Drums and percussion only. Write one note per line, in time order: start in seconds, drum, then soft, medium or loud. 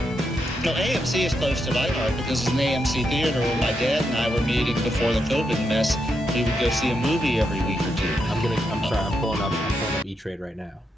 0.18 snare loud
0.18 open hi-hat medium
0.37 kick loud
0.37 crash loud
0.94 snare loud
0.94 open hi-hat medium
1.32 kick loud
1.32 open hi-hat medium
1.51 kick loud
1.70 snare loud
1.70 open hi-hat medium
1.89 kick medium
2.09 kick loud
2.09 open hi-hat medium
2.46 snare loud
2.46 open hi-hat medium
2.85 kick loud
2.85 open hi-hat medium
3.04 kick medium
3.23 snare loud
3.23 open hi-hat medium
3.43 snare medium
3.62 kick loud
3.62 crash medium
3.62 splash medium
3.99 snare loud
3.99 open hi-hat medium
4.37 kick loud
4.37 open hi-hat medium
4.57 kick medium
4.76 snare loud
4.76 open hi-hat medium
4.95 kick medium
5.14 kick loud
5.14 open hi-hat medium
5.52 snare loud
5.52 open hi-hat medium
5.90 kick loud
5.90 open hi-hat medium
6.09 kick loud
6.28 snare loud
6.28 open hi-hat medium
6.47 kick medium
6.65 kick loud
6.65 open hi-hat medium
7.03 snare loud
7.03 open hi-hat medium
7.41 kick loud
7.41 open hi-hat medium
7.61 kick loud
7.79 snare loud
7.79 open hi-hat medium
7.99 kick medium
8.18 kick loud
8.18 open hi-hat medium
8.57 snare loud
8.57 open hi-hat medium
8.94 kick loud
8.94 open hi-hat medium
9.13 kick medium
9.34 snare medium
9.53 snare loud
9.70 kick loud
9.70 crash loud
9.70 crash medium